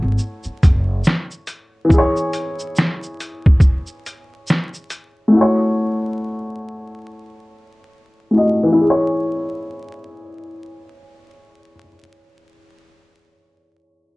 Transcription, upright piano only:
Already playing: A3 E4 F#4 C#5
1.85 E3
1.89 E4
1.94 G#4
1.98 C#5
5.28 A3
5.32 E4
5.37 F#4
5.41 C#5
8.31 A3 E4
8.35 F#4 D#5
8.63 E3
8.72 E4
8.81 G#4
8.90 C#5

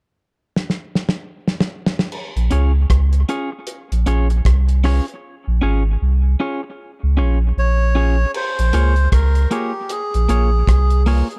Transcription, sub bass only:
2.36 A#1
2.52 C#2
2.90 C#2
3.92 A#1
4.07 A#1
4.46 C2
5.47 A#1
5.63 G#1
6.02 C2
7.03 C#2
7.19 A#1
7.57 A#1
8.59 A#1
8.74 C#2
9.13 C#2
10.15 A#1
10.29 A#1
10.68 C2

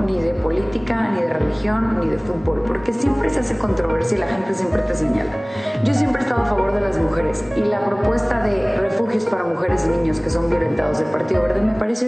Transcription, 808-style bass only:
Already playing: G#1
0.37 G#1
1.41 G#1
2.44 G#1
3.06 G#1
3.68 G#1
3.99 B2
4.15 G#1
4.72 G#1
5.75 G#2
6.06 F#1
6.37 G#1
6.99 G#1
8.03 G#1
9.68 G#1
10.30 G#1
10.61 B2
10.77 G#1
11.34 G#1

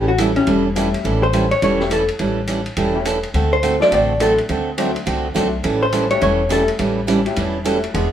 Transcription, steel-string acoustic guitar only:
Already playing: E4 A4
0.18 E3 G3 C#4 E4 A4
0.46 E3 G3 C#4 E4 A4
0.76 E3 G3 C#4 E4 A4
1.04 E3 G3 C#4 E4 A4
1.33 E3 G3 C#4 E4 A4
1.62 E3 G3 C#4 E4 A4
1.90 E3 G3 C#4 E4 A4
2.19 E3 G3 C#4 E4 A4
2.48 E3 G3 C#4 E4 A4
2.77 E3 G3 C#4 E4 A4
3.05 E3 G3 C#4 E4 A4
3.34 D3 A3 C4 F#4 A4
3.63 D3 A3 C4 F#4 A4
3.91 D3 A3 C4 F#4 A4
4.20 D3 A3 C4 F#4 A4
4.49 D3 A3 C4 F#4 A4
4.78 D3 A3 C4 F#4 A4
5.06 D3 A3 C4 F#4 A4
5.34 D3 A3 C4 F#4 A4
5.63 E3 G3 C#4 E4 A4
5.92 E3 G3 C#4 E4 A4
6.21 E3 G3 C#4 E4 A4
6.49 E3 G3 C#4 E4 A4
6.79 E3 G3 C#4 E4 A4
7.07 E3 G3 C#4 E4 A4
7.36 E3 G3 C#4 E4 A4
7.64 E3 G3 C#4 E4 A4
7.94 E3 B3 D4 G#4

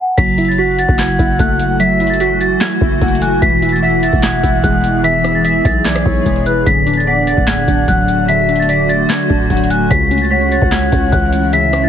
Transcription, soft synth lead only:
0.58 F#5
1.80 E5
3.01 F#5
3.22 G#5
3.83 F#5
5.04 E5
5.85 D5
6.06 C#5
6.46 B4
7.07 F#5
8.29 E5
9.50 F#5
9.70 G#5
10.31 F#5
11.53 E5

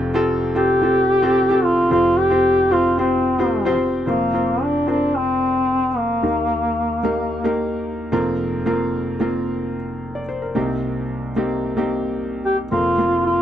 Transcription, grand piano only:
Already playing: F1 F2 C4 F4 G4 A4
0.14 C4 F4 G4 A4
0.55 C4 F4 G4 A4
0.82 C4 F4 G4 A4
1.22 C4 F4 G4 A4
1.50 C4 F4 G4 A4
1.90 F1 F2 C4 F4 G4 C5
2.30 C4 F4 G4 C5
2.71 C4 F4 G4 C5
2.98 C4 F4 G4 C5
3.38 C4 F4 G4 C5
3.65 C4 F4 G4 C5
4.06 F1 F2 C4 F4 A#4 C5
4.34 C4 F4 A#4 C5
4.87 C4 F4 A#4 C5
6.23 D#2 D#3 A#3 D#4 G4 A#4
7.03 A#3 D#4 G4 A#4
7.44 A#3 D#4 G4 A#4
8.12 F1 F2 A#3 C4 F4 A#4
8.66 A#3 C4 F4 A#4
9.20 A#3 C4 F4 A#4
10.15 D5
10.29 C5
10.42 A#4
10.55 C2 C3 A#3 C4 D#4 G4
11.36 A#3 C4 D#4 G4
11.77 A#3 C4 D#4 G4
12.71 F1 F2 A#3 C4 F4 A#4
12.98 A#3 C4 F4 A#4

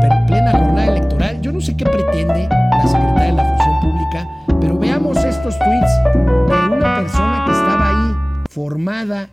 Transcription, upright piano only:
Already playing: F3 A3 A#3
0.11 G5
0.32 F5
0.53 E3 A#3 D4 G5
0.82 E5
0.87 D5
1.85 C#5
2.08 D5
2.29 E5
2.50 F#5
2.72 A5
2.83 E3 F#3 C#4
2.94 G5
3.16 F#5
3.38 G5
3.60 A5
4.48 E3 F#3 C#4
4.82 E3 F#3 C#4
5.16 E5
5.61 F#5
5.83 E5
6.05 D5
6.15 E3 F#3 C#4
6.28 B4
6.50 C#5
6.72 D5
7.46 F#3 A3 C#4 E4

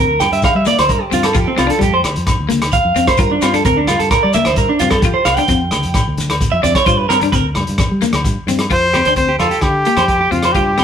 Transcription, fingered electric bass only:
Already playing: D2
0.22 G2
0.32 G2
0.55 G3
0.79 D2
0.90 G2
1.13 G2
1.35 F2
1.58 C2
1.81 F2
2.05 D2
2.17 F2
2.39 D2
2.85 F2
2.96 F2
3.19 G2
3.42 G2
3.65 D2
3.88 G2
4.00 G2
4.24 G3
4.47 D2
4.57 G2
4.81 G2
5.02 F2
5.25 C2
5.49 F2
5.72 D2
5.85 F2
6.08 D2
6.53 F2
6.64 F2
6.87 G2
7.10 G2
7.33 D2
7.57 G2
7.69 G2
7.91 G3
8.13 D2
8.25 G2
8.47 G2
8.71 F2
9.05 D2
9.39 F2
9.62 D3
9.97 F2
10.31 F2
10.55 G2

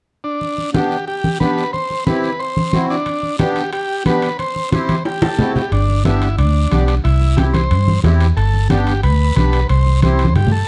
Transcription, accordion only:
0.74 B3 D4 G4
1.40 B3 D4 G4
2.07 C4 E4 G4
2.73 C4 E4 F#4
3.39 B3 D4 G4
4.06 B3 D4 G4
4.72 C4 E4 G4
5.38 C4 E4 F#4
6.04 B3 D4 G4
6.72 B3 D4 G4
7.38 C4 E4 G4
8.03 C4 E4 G4
8.70 B3 D4 G4
9.37 B3 D4 G4
10.03 C4 E4 G4

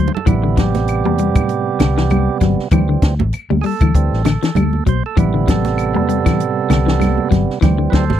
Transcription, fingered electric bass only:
0.27 A1
1.06 E2
1.36 A2
1.80 C2
2.41 G1
2.58 muted fingered electric bass stroke
2.72 D2
3.02 D2
3.19 A1
3.34 muted fingered electric bass stroke
3.50 D2
3.81 D2
3.95 D2
4.13 A1
4.56 D2
4.87 B1
5.17 A1
5.96 E2
6.27 A2
6.70 C2
7.32 G1
7.49 muted fingered electric bass stroke
7.63 D2
7.93 D2
8.10 A1

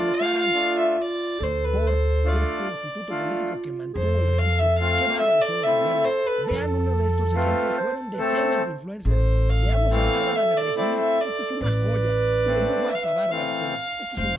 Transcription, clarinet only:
Already playing: F4
1.39 A4
3.09 F4
3.52 F4
3.93 A4
7.36 B4
7.77 C5
8.14 B4
8.21 C5
9.06 A4
11.62 B4
14.18 C5

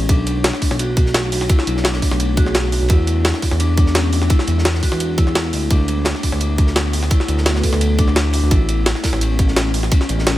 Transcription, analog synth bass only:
0.09 B1
0.71 B1
1.67 B1
2.11 B1
2.81 B1
2.90 E2
3.52 E2
4.48 E2
4.92 E2
5.53 D2
5.71 D2
6.32 D2
7.28 D2
7.73 D2
8.43 D2
8.51 A1
9.13 A1
10.09 A1

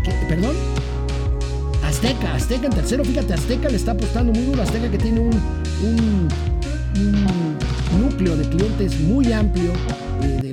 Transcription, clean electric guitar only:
Already playing: B4
0.13 B4
0.45 G#4
2.41 D#4
2.74 F4
4.04 G#4
5.02 A#4
5.35 D#4
6.32 F4
6.65 D#4
7.64 B3
7.96 C#4
9.26 F4
9.59 F#4
10.24 F4

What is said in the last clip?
que, perdón, Azteca, Azteca en tercero, fíjate, Azteca le está apostando muy duro, Azteca que tiene un, un, un núcleo de clientes muy amplio, eh, de